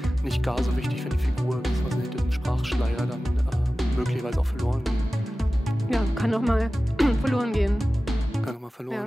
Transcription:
<<
  \new Staff \with { instrumentName = "Synth arpeggio sound" } { \time 4/4 \key b \minor \tempo 4 = 112 b8 d'8 b8 d'8 fis'8 d'8 b8 d'8 | b8 d'8 fis'8 d'8 b8 fis'8 fis'8 b'8 | e'8 cis'8 a8 cis'8 a8 cis'8 e'8 cis'8 | a8 cis'8 a8 cis'8 e'8 cis'8 a8 cis'8 | }
  \new Staff \with { instrumentName = "Analog synth pad" } { \clef bass \time 4/4 \key b \minor <d fis b fis'>1~ | <d fis b fis'>1 | <cis g a e'>1~ | <cis g a e'>1 | }
  \new Staff \with { instrumentName = "Analog synth bass" } { \clef bass \time 4/4 \key b \minor b,,8 b,8 b,,8 b,8 b,,8 b,8 b,,8 b,8 | b,,8 b,8 b,,8 b,8 b,,8 b,8 b,,8 b,8 | a,,8 a,8 a,,8 a,8 a,,8 a,8 a,,8 a,8 | a,,8 a,8 a,,8 a,8 a,,8 a,8 a,,8 a,8 | }
  \new DrumStaff \with { instrumentName = "Drums" } \drummode { \time 4/4 <hh bd>16 hh16 <hh bd>16 hh16 <hh sn>16 hh16 hh16 hh16 <hh bd>16 <hh sn>16 hh16 hh16 <hh sn>16 hh16 hh16 hh16 | <hh bd>16 hh16 <hh bd>16 hh16 <hh sn>16 hh16 hh16 hh16 <hh bd>16 hh16 <hh bd>16 hh16 <hh sn>16 hh16 hh16 hh16 | <hh bd>16 hh16 <hh bd>16 hh16 <hh sn>16 hh16 hh16 hh16 <hh bd>16 <hh sn>16 hh16 hh16 <hh sn>16 hh16 hh16 hh16 | <hh bd>16 hh16 <hh bd>16 hh16 <hh sn>16 hh16 hh16 hh16 <hh bd>16 hh16 <hh bd>16 hh16 <hh sn>16 hh16 hh16 hh16 | }
>>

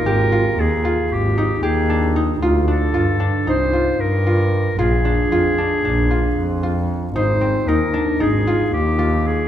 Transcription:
<<
  \new Staff \with { instrumentName = "Clarinet" } { \time 9/8 \key aes \lydian \tempo 4. = 76 bes'4 aes'4 g'4 aes'4 r8 | r8 a'4. c''4 bes'4. | aes'1 r8 | c''4 bes'4 aes'4 g'4 aes'8 | }
  \new Staff \with { instrumentName = "Harp" } { \time 9/8 \key aes \lydian g'8 f'4 f'4 ees'8 g'8 d'8 ees'8 | f'8 d'8 f'8 d'8 ees'8 f'4 f'4 | f'8 d'8 f'8 d'8 d'8 f'4 f'4 | ees'8 c'8 ees'8 d'8 ees'8 f'4 f'4 | }
  \new Staff \with { instrumentName = "Double bass" } { \clef bass \time 9/8 \key aes \lydian aes,,4 ees,8 r8 aes,,4 ees,4. | d,4 g,8 r8 c,4 g,4. | bes,,4 f,8 r8 bes,,4 f,4. | aes,,4 ees,8 r8 aes,,4 ees,4. | }
>>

